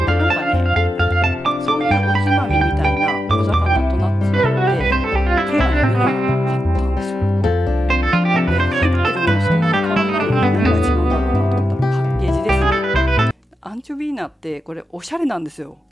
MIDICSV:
0, 0, Header, 1, 5, 480
1, 0, Start_track
1, 0, Key_signature, 0, "major"
1, 0, Tempo, 460123
1, 72, Time_signature, 4, 2, 24, 8
1, 13884, End_track
2, 0, Start_track
2, 0, Title_t, "Clean electric guitar"
2, 0, Program_c, 0, 27
2, 86, Note_on_c, 0, 77, 73
2, 181, Note_off_c, 0, 77, 0
2, 204, Note_on_c, 0, 77, 66
2, 296, Note_off_c, 0, 77, 0
2, 316, Note_on_c, 0, 81, 70
2, 415, Note_off_c, 0, 81, 0
2, 441, Note_on_c, 0, 77, 63
2, 535, Note_off_c, 0, 77, 0
2, 684, Note_on_c, 0, 77, 55
2, 777, Note_off_c, 0, 77, 0
2, 794, Note_on_c, 0, 77, 75
2, 894, Note_off_c, 0, 77, 0
2, 1037, Note_on_c, 0, 77, 76
2, 1136, Note_off_c, 0, 77, 0
2, 1169, Note_on_c, 0, 77, 60
2, 1260, Note_off_c, 0, 77, 0
2, 1290, Note_on_c, 0, 81, 71
2, 1383, Note_off_c, 0, 81, 0
2, 1521, Note_on_c, 0, 86, 74
2, 1619, Note_off_c, 0, 86, 0
2, 1754, Note_on_c, 0, 86, 71
2, 1855, Note_off_c, 0, 86, 0
2, 1885, Note_on_c, 0, 77, 59
2, 1978, Note_off_c, 0, 77, 0
2, 1995, Note_on_c, 0, 79, 78
2, 2095, Note_off_c, 0, 79, 0
2, 2120, Note_on_c, 0, 79, 72
2, 2215, Note_off_c, 0, 79, 0
2, 2245, Note_on_c, 0, 83, 76
2, 2341, Note_off_c, 0, 83, 0
2, 2367, Note_on_c, 0, 79, 75
2, 2460, Note_off_c, 0, 79, 0
2, 2613, Note_on_c, 0, 79, 60
2, 2704, Note_off_c, 0, 79, 0
2, 2726, Note_on_c, 0, 79, 74
2, 2822, Note_off_c, 0, 79, 0
2, 2968, Note_on_c, 0, 79, 77
2, 3063, Note_off_c, 0, 79, 0
2, 3095, Note_on_c, 0, 79, 66
2, 3185, Note_off_c, 0, 79, 0
2, 3214, Note_on_c, 0, 83, 70
2, 3307, Note_off_c, 0, 83, 0
2, 3450, Note_on_c, 0, 86, 79
2, 3545, Note_off_c, 0, 86, 0
2, 3690, Note_on_c, 0, 86, 69
2, 3785, Note_off_c, 0, 86, 0
2, 3820, Note_on_c, 0, 79, 58
2, 3908, Note_off_c, 0, 79, 0
2, 4524, Note_on_c, 0, 71, 92
2, 4648, Note_off_c, 0, 71, 0
2, 4648, Note_on_c, 0, 69, 80
2, 4762, Note_off_c, 0, 69, 0
2, 4768, Note_on_c, 0, 66, 76
2, 4884, Note_off_c, 0, 66, 0
2, 4884, Note_on_c, 0, 67, 80
2, 5000, Note_off_c, 0, 67, 0
2, 5012, Note_on_c, 0, 71, 74
2, 5121, Note_off_c, 0, 71, 0
2, 5133, Note_on_c, 0, 72, 108
2, 5257, Note_off_c, 0, 72, 0
2, 5257, Note_on_c, 0, 69, 83
2, 5376, Note_off_c, 0, 69, 0
2, 5376, Note_on_c, 0, 67, 78
2, 5486, Note_off_c, 0, 67, 0
2, 5491, Note_on_c, 0, 65, 68
2, 5601, Note_off_c, 0, 65, 0
2, 5606, Note_on_c, 0, 64, 78
2, 5722, Note_off_c, 0, 64, 0
2, 5722, Note_on_c, 0, 62, 60
2, 5836, Note_off_c, 0, 62, 0
2, 5847, Note_on_c, 0, 64, 83
2, 5962, Note_off_c, 0, 64, 0
2, 5967, Note_on_c, 0, 62, 74
2, 6085, Note_off_c, 0, 62, 0
2, 6085, Note_on_c, 0, 60, 66
2, 6201, Note_off_c, 0, 60, 0
2, 6205, Note_on_c, 0, 59, 66
2, 6328, Note_off_c, 0, 59, 0
2, 6328, Note_on_c, 0, 60, 65
2, 7764, Note_off_c, 0, 60, 0
2, 8243, Note_on_c, 0, 72, 85
2, 8360, Note_off_c, 0, 72, 0
2, 8375, Note_on_c, 0, 69, 74
2, 8480, Note_on_c, 0, 65, 95
2, 8483, Note_off_c, 0, 69, 0
2, 8598, Note_off_c, 0, 65, 0
2, 8608, Note_on_c, 0, 67, 88
2, 8723, Note_off_c, 0, 67, 0
2, 8723, Note_on_c, 0, 69, 73
2, 8840, Note_off_c, 0, 69, 0
2, 8841, Note_on_c, 0, 71, 71
2, 8956, Note_off_c, 0, 71, 0
2, 8969, Note_on_c, 0, 72, 81
2, 9092, Note_off_c, 0, 72, 0
2, 9092, Note_on_c, 0, 73, 92
2, 9208, Note_off_c, 0, 73, 0
2, 9208, Note_on_c, 0, 74, 93
2, 9322, Note_off_c, 0, 74, 0
2, 9328, Note_on_c, 0, 65, 57
2, 9438, Note_on_c, 0, 69, 83
2, 9439, Note_off_c, 0, 65, 0
2, 9557, Note_off_c, 0, 69, 0
2, 9562, Note_on_c, 0, 72, 84
2, 9672, Note_off_c, 0, 72, 0
2, 9676, Note_on_c, 0, 71, 84
2, 10014, Note_off_c, 0, 71, 0
2, 10039, Note_on_c, 0, 69, 83
2, 10152, Note_off_c, 0, 69, 0
2, 10156, Note_on_c, 0, 67, 73
2, 10284, Note_off_c, 0, 67, 0
2, 10284, Note_on_c, 0, 65, 73
2, 10391, Note_off_c, 0, 65, 0
2, 10395, Note_on_c, 0, 64, 99
2, 10516, Note_off_c, 0, 64, 0
2, 10524, Note_on_c, 0, 63, 80
2, 10637, Note_off_c, 0, 63, 0
2, 10641, Note_on_c, 0, 62, 65
2, 10759, Note_off_c, 0, 62, 0
2, 10769, Note_on_c, 0, 60, 68
2, 10877, Note_on_c, 0, 59, 71
2, 10879, Note_off_c, 0, 60, 0
2, 11008, Note_off_c, 0, 59, 0
2, 11008, Note_on_c, 0, 57, 78
2, 11112, Note_off_c, 0, 57, 0
2, 11112, Note_on_c, 0, 59, 77
2, 12074, Note_off_c, 0, 59, 0
2, 13030, Note_on_c, 0, 67, 74
2, 13151, Note_off_c, 0, 67, 0
2, 13159, Note_on_c, 0, 68, 73
2, 13266, Note_off_c, 0, 68, 0
2, 13271, Note_on_c, 0, 69, 82
2, 13388, Note_off_c, 0, 69, 0
2, 13392, Note_on_c, 0, 71, 72
2, 13509, Note_off_c, 0, 71, 0
2, 13517, Note_on_c, 0, 72, 97
2, 13634, Note_off_c, 0, 72, 0
2, 13641, Note_on_c, 0, 71, 85
2, 13753, Note_off_c, 0, 71, 0
2, 13758, Note_on_c, 0, 69, 88
2, 13879, Note_off_c, 0, 69, 0
2, 13884, End_track
3, 0, Start_track
3, 0, Title_t, "Nylon-string guitar"
3, 0, Program_c, 1, 24
3, 74, Note_on_c, 1, 53, 66
3, 79, Note_on_c, 1, 62, 51
3, 89, Note_on_c, 1, 69, 55
3, 310, Note_off_c, 1, 69, 0
3, 314, Note_on_c, 1, 72, 58
3, 564, Note_on_c, 1, 60, 52
3, 792, Note_off_c, 1, 72, 0
3, 796, Note_on_c, 1, 69, 54
3, 1028, Note_off_c, 1, 69, 0
3, 1040, Note_on_c, 1, 69, 54
3, 1268, Note_on_c, 1, 48, 59
3, 1507, Note_off_c, 1, 62, 0
3, 1520, Note_on_c, 1, 62, 50
3, 1737, Note_off_c, 1, 69, 0
3, 1749, Note_on_c, 1, 69, 51
3, 1964, Note_off_c, 1, 69, 0
3, 1972, Note_off_c, 1, 60, 0
3, 1992, Note_off_c, 1, 48, 0
3, 1996, Note_off_c, 1, 53, 0
3, 1996, Note_on_c, 1, 43, 73
3, 1998, Note_off_c, 1, 62, 0
3, 2004, Note_on_c, 1, 59, 53
3, 2009, Note_on_c, 1, 62, 54
3, 2016, Note_on_c, 1, 71, 63
3, 2225, Note_off_c, 1, 71, 0
3, 2238, Note_on_c, 1, 71, 58
3, 2478, Note_on_c, 1, 55, 55
3, 2701, Note_off_c, 1, 62, 0
3, 2713, Note_on_c, 1, 62, 49
3, 2949, Note_off_c, 1, 71, 0
3, 2961, Note_on_c, 1, 71, 57
3, 3436, Note_off_c, 1, 43, 0
3, 3440, Note_on_c, 1, 45, 60
3, 3674, Note_off_c, 1, 45, 0
3, 3678, Note_on_c, 1, 47, 60
3, 3890, Note_off_c, 1, 55, 0
3, 3892, Note_off_c, 1, 71, 0
3, 3894, Note_off_c, 1, 59, 0
3, 3907, Note_on_c, 1, 48, 63
3, 3912, Note_off_c, 1, 62, 0
3, 3916, Note_on_c, 1, 64, 60
3, 3918, Note_off_c, 1, 47, 0
3, 4168, Note_on_c, 1, 60, 52
3, 4393, Note_on_c, 1, 55, 56
3, 4630, Note_off_c, 1, 64, 0
3, 4634, Note_on_c, 1, 64, 54
3, 4871, Note_on_c, 1, 43, 55
3, 4873, Note_off_c, 1, 48, 0
3, 5109, Note_off_c, 1, 60, 0
3, 5113, Note_on_c, 1, 60, 63
3, 5327, Note_off_c, 1, 55, 0
3, 5339, Note_on_c, 1, 55, 61
3, 5801, Note_off_c, 1, 55, 0
3, 5809, Note_off_c, 1, 64, 0
3, 5821, Note_on_c, 1, 48, 78
3, 5826, Note_off_c, 1, 60, 0
3, 5830, Note_on_c, 1, 60, 56
3, 5836, Note_off_c, 1, 43, 0
3, 6078, Note_off_c, 1, 60, 0
3, 6082, Note_on_c, 1, 60, 52
3, 6300, Note_on_c, 1, 55, 54
3, 6552, Note_on_c, 1, 64, 52
3, 6790, Note_off_c, 1, 48, 0
3, 7029, Note_off_c, 1, 60, 0
3, 7041, Note_on_c, 1, 60, 58
3, 7255, Note_off_c, 1, 55, 0
3, 7268, Note_on_c, 1, 55, 59
3, 7726, Note_off_c, 1, 55, 0
3, 7727, Note_off_c, 1, 64, 0
3, 7732, Note_off_c, 1, 60, 0
3, 7758, Note_on_c, 1, 53, 80
3, 7759, Note_on_c, 1, 69, 72
3, 7995, Note_on_c, 1, 62, 58
3, 8229, Note_on_c, 1, 60, 59
3, 8474, Note_off_c, 1, 62, 0
3, 8478, Note_on_c, 1, 62, 52
3, 8695, Note_on_c, 1, 48, 67
3, 8944, Note_off_c, 1, 62, 0
3, 8957, Note_on_c, 1, 62, 59
3, 9191, Note_off_c, 1, 60, 0
3, 9203, Note_on_c, 1, 60, 69
3, 9650, Note_off_c, 1, 69, 0
3, 9653, Note_off_c, 1, 60, 0
3, 9667, Note_off_c, 1, 48, 0
3, 9671, Note_on_c, 1, 43, 71
3, 9678, Note_off_c, 1, 62, 0
3, 9679, Note_off_c, 1, 53, 0
3, 9689, Note_on_c, 1, 62, 58
3, 9926, Note_on_c, 1, 59, 59
3, 10156, Note_on_c, 1, 55, 60
3, 10388, Note_off_c, 1, 62, 0
3, 10400, Note_on_c, 1, 62, 55
3, 10648, Note_on_c, 1, 50, 64
3, 10864, Note_off_c, 1, 59, 0
3, 10877, Note_on_c, 1, 59, 52
3, 11109, Note_off_c, 1, 43, 0
3, 11114, Note_on_c, 1, 45, 68
3, 11343, Note_off_c, 1, 45, 0
3, 11347, Note_on_c, 1, 47, 61
3, 11569, Note_off_c, 1, 59, 0
3, 11574, Note_off_c, 1, 50, 0
3, 11581, Note_on_c, 1, 48, 79
3, 11592, Note_off_c, 1, 47, 0
3, 11592, Note_on_c, 1, 67, 62
3, 11599, Note_off_c, 1, 62, 0
3, 11838, Note_on_c, 1, 64, 57
3, 12070, Note_off_c, 1, 55, 0
3, 12327, Note_off_c, 1, 67, 0
3, 12332, Note_on_c, 1, 67, 62
3, 12548, Note_off_c, 1, 48, 0
3, 12563, Note_on_c, 1, 43, 58
3, 12796, Note_off_c, 1, 64, 0
3, 12809, Note_on_c, 1, 64, 65
3, 13040, Note_on_c, 1, 55, 67
3, 13489, Note_off_c, 1, 55, 0
3, 13493, Note_off_c, 1, 64, 0
3, 13518, Note_off_c, 1, 43, 0
3, 13528, Note_on_c, 1, 64, 64
3, 13760, Note_on_c, 1, 60, 60
3, 13884, Note_off_c, 1, 60, 0
3, 13884, Note_off_c, 1, 64, 0
3, 13884, Note_off_c, 1, 67, 0
3, 13884, End_track
4, 0, Start_track
4, 0, Title_t, "Fingered electric bass"
4, 0, Program_c, 2, 33
4, 78, Note_on_c, 2, 41, 80
4, 282, Note_off_c, 2, 41, 0
4, 552, Note_on_c, 2, 41, 88
4, 759, Note_off_c, 2, 41, 0
4, 792, Note_on_c, 2, 41, 84
4, 898, Note_off_c, 2, 41, 0
4, 1033, Note_on_c, 2, 41, 98
4, 1139, Note_off_c, 2, 41, 0
4, 1149, Note_on_c, 2, 41, 64
4, 1359, Note_off_c, 2, 41, 0
4, 1986, Note_on_c, 2, 43, 104
4, 2509, Note_off_c, 2, 43, 0
4, 2600, Note_on_c, 2, 38, 78
4, 2807, Note_off_c, 2, 38, 0
4, 2836, Note_on_c, 2, 38, 75
4, 3044, Note_off_c, 2, 38, 0
4, 3436, Note_on_c, 2, 43, 79
4, 3643, Note_off_c, 2, 43, 0
4, 3672, Note_on_c, 2, 40, 83
4, 3881, Note_off_c, 2, 40, 0
4, 3910, Note_on_c, 2, 36, 86
4, 4120, Note_off_c, 2, 36, 0
4, 4149, Note_on_c, 2, 43, 88
4, 4566, Note_off_c, 2, 43, 0
4, 4628, Note_on_c, 2, 48, 91
4, 4997, Note_on_c, 2, 36, 69
4, 5013, Note_off_c, 2, 48, 0
4, 5206, Note_off_c, 2, 36, 0
4, 5350, Note_on_c, 2, 36, 80
4, 5560, Note_off_c, 2, 36, 0
4, 5836, Note_on_c, 2, 36, 84
4, 6044, Note_off_c, 2, 36, 0
4, 6074, Note_on_c, 2, 45, 98
4, 6283, Note_off_c, 2, 45, 0
4, 6560, Note_on_c, 2, 48, 92
4, 6872, Note_off_c, 2, 48, 0
4, 6932, Note_on_c, 2, 40, 91
4, 7029, Note_off_c, 2, 40, 0
4, 7045, Note_on_c, 2, 36, 85
4, 7249, Note_off_c, 2, 36, 0
4, 7527, Note_on_c, 2, 43, 93
4, 7761, Note_on_c, 2, 41, 100
4, 7777, Note_off_c, 2, 43, 0
4, 7967, Note_off_c, 2, 41, 0
4, 7999, Note_on_c, 2, 36, 90
4, 8412, Note_off_c, 2, 36, 0
4, 8482, Note_on_c, 2, 53, 95
4, 8837, Note_on_c, 2, 41, 73
4, 8852, Note_off_c, 2, 53, 0
4, 9045, Note_off_c, 2, 41, 0
4, 9194, Note_on_c, 2, 41, 84
4, 9403, Note_off_c, 2, 41, 0
4, 9671, Note_on_c, 2, 43, 90
4, 9881, Note_off_c, 2, 43, 0
4, 9907, Note_on_c, 2, 52, 92
4, 10119, Note_off_c, 2, 52, 0
4, 10390, Note_on_c, 2, 55, 90
4, 10706, Note_off_c, 2, 55, 0
4, 10741, Note_on_c, 2, 47, 78
4, 10851, Note_off_c, 2, 47, 0
4, 10862, Note_on_c, 2, 43, 77
4, 11075, Note_off_c, 2, 43, 0
4, 11099, Note_on_c, 2, 40, 76
4, 11324, Note_off_c, 2, 40, 0
4, 11336, Note_on_c, 2, 38, 83
4, 11580, Note_off_c, 2, 38, 0
4, 11580, Note_on_c, 2, 36, 83
4, 11794, Note_off_c, 2, 36, 0
4, 11820, Note_on_c, 2, 43, 87
4, 12240, Note_off_c, 2, 43, 0
4, 12298, Note_on_c, 2, 48, 89
4, 12663, Note_on_c, 2, 36, 76
4, 12679, Note_off_c, 2, 48, 0
4, 12876, Note_off_c, 2, 36, 0
4, 13026, Note_on_c, 2, 36, 84
4, 13236, Note_off_c, 2, 36, 0
4, 13496, Note_on_c, 2, 36, 95
4, 13710, Note_off_c, 2, 36, 0
4, 13737, Note_on_c, 2, 45, 94
4, 13884, Note_off_c, 2, 45, 0
4, 13884, End_track
5, 0, Start_track
5, 0, Title_t, "Muted nylon-string guitar strokes"
5, 3201, Note_on_c, 9, 29, 56
5, 3306, Note_off_c, 9, 29, 0
5, 6778, Note_on_c, 9, 29, 63
5, 6882, Note_off_c, 9, 29, 0
5, 12074, Note_on_c, 9, 29, 60
5, 12178, Note_off_c, 9, 29, 0
5, 13521, Note_on_c, 9, 29, 70
5, 13626, Note_off_c, 9, 29, 0
5, 13884, End_track
0, 0, End_of_file